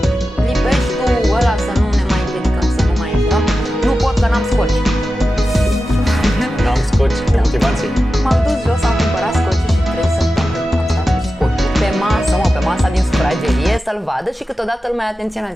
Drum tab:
HH |xx-xxxxxxxxxxxxx|xx-xxxxxxxxxxxxx|xxxxxxxxxxxxxxxx|xx-xxxxxxxxxxxxx|
TB |xx-xxx-xxx-xxx-x|xx-xxx-xxx-xxx-x|xx-xxx-xxx-xxx-x|xx-xxx-xxx-xxx-x|
SD |----o-------o---|----o-------o---|----o-------o---|----o-------o---|
T2 |o-o-------------|o-o-------------|o-o-------------|o-o-------------|
BD |o-----o-o-o-----|o------oo-------|o-----o-o-o-----|o------oo-------|

HH |xx-xxxxxxxxxxxxx|
TB |xx-xxx-xxx-xxx-x|
SD |----o-------o---|
T2 |o-o-------------|
BD |o-----o-o-o-----|